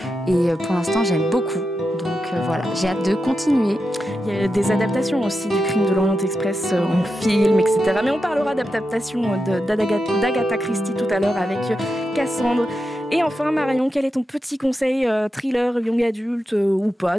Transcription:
steel-string acoustic guitar
0.03 C3
0.32 E3
0.60 E4
0.87 G4
1.19 E3
1.79 E3
2.05 F#4
2.36 B2
2.64 D3 E4
2.93 B3
3.24 D4
3.50 D3
3.80 B3
4.06 A2
4.34 B2
4.62 C3 E3 G3 E4
4.91 E3
5.23 E4
5.50 G4
5.78 E3
6.35 E3
6.63 F#4
6.92 D2
7.20 D3 A4
7.51 A3
7.79 F#4
8.07 D3
8.37 A3
8.64 D3
9.23 C3
9.50 E3
9.80 E4
10.08 G4
10.38 E3
10.68 G3
10.95 E3
11.23 F#4
11.55 B2
11.79 D3 E4
12.12 B3
12.38 D4
12.68 D3
13.26 D3
13.56 B3

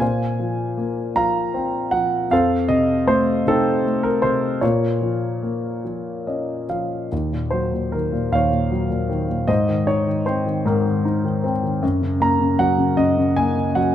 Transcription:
grand piano
0.00 A#2 C5 F5 G#5
0.40 F3
0.78 A#3
1.15 F3 F5 A#5
1.54 C4
1.91 F3 F#5
2.31 F2 A4 C5 F5
2.69 C3 D#5
3.07 A3 C5
3.46 C3 C4 D#4 A4
3.84 A3
4.03 A#4
4.22 C3 C5
4.61 A#2 F4 A#4 C#5
5.01 F3
5.43 A#3
5.85 F3
6.27 C#4 D#5
6.69 F3 F5
7.12 D#2
7.32 A#2
7.51 F#3 C5
7.73 A#2
7.92 D#3 A#4
8.12 A#2
8.32 D#2 C#5 F5
8.51 A#2
8.71 F#3
8.90 A#2
9.10 D#3
9.28 A#2
9.48 G#2 C5 D#5
9.69 D#3
9.87 D#4 C#5
10.07 D#3
10.26 C4 C5
10.46 D#3
10.65 G#2 A#4
10.85 D#3
11.05 D#4
11.25 D#3
11.44 C4
11.63 D#3
11.82 F#2
12.02 C#3
12.20 A#3 A#5
12.40 C#3
12.59 F#3 F#5
12.78 C#3
12.97 F#2 D#5
13.17 C#3
13.37 A#3 G#5
13.56 C#3
13.75 F#3 F#5

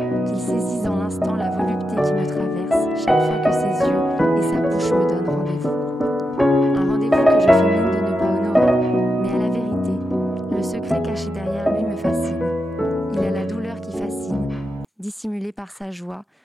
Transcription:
grand piano
Already playing: B2 D#4 F#4 B4 D#5
0.11 F#3 B3 D#4
0.47 F#3 B3 D#4
0.84 F#2
1.21 F#3 B3 D#4 D#5
1.40 F#5
1.59 F#3 B3 D#4 G#5
1.97 D3 D4 F#4 A4 D5
2.35 A3 D4 F#4
2.71 A3 D4 E4 F#4 E5
3.08 D#3 F#4 B4 D#5 F#5
3.45 B3 D#4 F#4 D#5
3.80 B3 C#4 D#4 F#4 C#5
4.19 E3 B3 E4 G#4 B4
4.55 B3 E4 G#4
4.64 C#5
4.73 B4
4.82 A4
4.91 B3 E4 G#4 B4
5.28 D3
5.64 B3 D4 A4
6.00 B3 D4 A4
6.38 C#3 C#4 F4 G#4 C#5
6.74 C#4 F4 G#4
7.11 C#4 D#4 F4 G#4 D#5
7.17 C#5
7.26 D#4 D#5
7.47 F#2 E4 A#4 C#5 E5
7.84 F#3 A#3 E4
8.20 F#3 A#3 E4
8.55 B2 D#4 F#4 B4 D#5
8.62 C#5
8.68 D#4 F#4 D#5
8.93 F#3 B3 D#4
9.32 F#3 B3 D#4
9.72 F#2
10.11 F#3 B3 D#4
10.51 F#3 B3 D#4
10.90 E2 G#4 E5
11.46 C#5
11.66 G#3 B3 E4 D#5
12.04 E2 E4 C#5
12.41 B4
12.79 E3 C#4 E4 A4
13.17 F#2 A4 C#5
13.93 A3 C#4 F#4
14.30 C#2

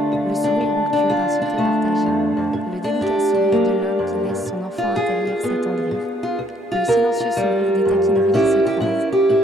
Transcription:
steel-string acoustic guitar
Already playing: D3 A3 D4 F4
0.13 D2
0.44 D4
0.61 D2
0.93 D4
1.09 D2 F4
1.42 D4
1.58 D2 A3
2.06 E2
2.37 F2
2.53 G2
2.84 D4
3.01 G2 G4
3.34 D4
3.52 G2 A#3
3.99 F2
4.29 G2
4.46 G#2
4.78 F4
4.95 G#2 G#4
5.27 F4
5.43 G#2 B3
5.91 G#2
6.23 F4
6.39 D2
6.72 F4
6.88 D2 A#4
7.20 F4
7.36 D2 G3
7.85 F2
8.15 G2
8.34 A2 C#4 E4 G4
8.66 G4
8.80 A2 E4
9.12 G4
9.29 A2 E4

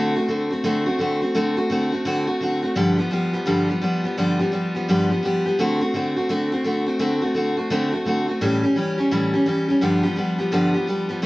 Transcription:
steel-string acoustic guitar
Already playing: D3 A3 C4 F#4
0.16 A3 C4 F#4
0.28 D3 A3 C4 F#4
0.50 A3 C4 F#4
0.64 D3 A3 C4 F#4
0.86 A3 C4 F#4
0.99 D3 A3 C4 F#4
1.22 A3 C4 F#4
1.35 D3 A3 C4 F#4
1.57 A3 C4 F#4
1.70 D3 A3 C4 F#4
1.92 A3 C4 F#4
2.05 D3 A3 C4 F#4
2.27 A3 C4 F#4
2.41 D3 A3 C4 F#4
2.62 A3 C4 F#4
2.75 G2 D3 F3 G3 B3 G4
2.98 F3 G3 B3 G4
3.11 F3 G3 B3 G4
3.33 F3 G3 B3 G4
3.46 G2 D3 F3 G3 B3 G4
3.69 F3 G3 B3 G4
3.82 F3 G3 B3 G4
4.04 F3 G3 B3 G4
4.17 G2 D3 F3 G3 B3 G4
4.39 F3 G3 B3 G4
4.52 F3 G3 B3 G4
4.75 F3 G3 B3 G4
4.89 G2 D3 F3 G3 B3 G4
5.10 F3 G3 B3 G4
5.23 F3 G3 B3 G4
5.46 F3 G3 B3 G4
5.59 D3 A3 C4 F#4
5.81 A3 C4 F#4
5.94 D3 A3 C4 F#4
6.16 A3 C4 F#4
6.29 D3 A3 C4 F#4
6.52 A3 C4 F#4
6.64 D3 A3 C4 F#4
6.86 A3 C4 F#4
6.99 D3 A3 C4 F#4
7.22 A3 C4 F#4
7.34 D3 A3 C4 F#4
7.57 A3 C4 F#4
7.70 D3 A3 C4 F#4
7.92 A3 C4 F#4
8.05 D3 A3 C4 F#4
8.28 A3 C4 F#4
8.41 A2 E3 G3 C#4 G4
8.63 G3 C#4 G4
8.76 E3 G3 C#4 G4
8.98 G3 C#4 G4
9.11 A2 E3 G3 C#4 G4
9.34 G3 C#4 G4
9.46 E3 G3 C#4 G4
9.68 G3 C#4 G4
9.81 G2 D3 F3 G3 B3 G4
10.03 F3 G3 B3 G4
10.16 F3 G3 B3 G4
10.38 F3 G3 B3 G4
10.52 G2 D3 F3 G3 B3 G4
10.74 F3 G3 B3 G4
10.87 F3 G3 B3 G4
11.09 F3 G3 B3 G4
11.22 D3

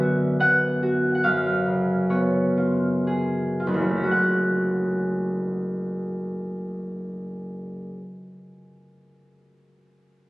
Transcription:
harp
Already playing: F#2 D3 B3 D5 E5
0.00 F#4
0.40 B3 F#5
0.83 F#4
1.15 F#5
1.24 F#2 F5
1.66 C#3
2.10 B3 C#5
2.57 F4
3.07 G#4
3.60 F4
3.67 F#1
3.74 C#2
3.82 F#3
3.89 A3
3.96 C#4
4.03 F#4
4.11 F#5

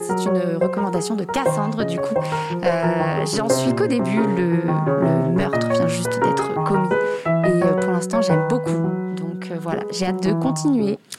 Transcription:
grand piano
0.09 F#3 A#4
0.26 C#5
0.61 C5
0.78 A#4
0.94 G#4
1.29 A#4
1.46 D#3 C5
1.80 C#3 D#5
1.98 C#5
2.16 D#3 C5
2.32 A#4
2.50 F3
2.66 C5
2.83 F3 A#4
3.00 D#3
3.17 G#4
3.33 C#3
3.50 C3 C5
3.66 A#2
3.99 C3
4.17 C#3 A#4
4.52 F3
4.68 D#3
4.87 C#3 C#5
5.02 C3
5.36 C#3
5.53 A#2 D#5
5.70 C#5
6.05 B4
6.22 C#3 A#4
6.39 G#4
6.56 D#3
6.74 A#4
6.91 G#3 B4
7.25 E3 E5
7.44 D#5
7.61 F#3 C#5
7.77 B4
8.13 C#5
8.29 D#3 B4
8.66 E3
8.84 F#3
9.72 G#3
10.07 F#3
10.25 E3
10.44 D#3
10.79 C#3

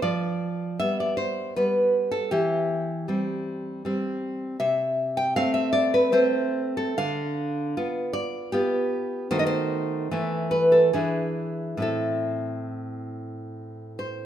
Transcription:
nylon-string guitar
0.02 F3 D5
0.80 G3 B3 E5
1.00 D5
1.17 C5
1.56 G3 B3 B4
2.12 A4
2.31 E3 G4
3.08 G3 C4
3.85 G3 C4
4.60 C3 E5
5.17 G5
5.36 A3 C4 F5
5.54 E5
5.73 D5
5.94 B4
6.12 A3 C4 C5
6.77 A4
6.98 D3 F5
7.77 B3 F4
8.13 D5
8.52 B3 F4 G4
9.31 D#3 A3 F#4 C5
9.39 D#5
9.47 C5
10.11 E3 A3 E4
10.51 B4
10.72 A4
10.93 E3 D4 E4 G#4
11.77 A2 C4 E4
11.82 A4
13.99 C5

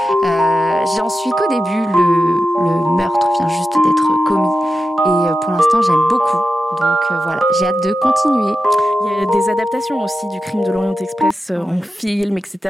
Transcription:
celesta
Already playing: G#4 C5 F5 G#5 A#5 C6
0.09 G4 C6
0.39 A#5
0.69 D#5 G5
1.32 D#5 G5 D#6
1.94 F4 C6
2.55 D5 G#5
2.85 A#5
3.14 D5 G#5
3.75 D#4 C6
4.05 A#5
4.35 D#5 G5
4.98 D#5 G5 D#6
5.59 A#4 D6
5.89 C6
6.20 D5 G#5
6.81 D5 G#5 F6
7.41 C5 D#6
8.02 D#5 G5 D6
8.64 G#4 D#5 F5 C6
9.29 A#4 A#5
9.93 D#5 G5
10.58 A#4 D5 F5
11.21 D#4 A#5

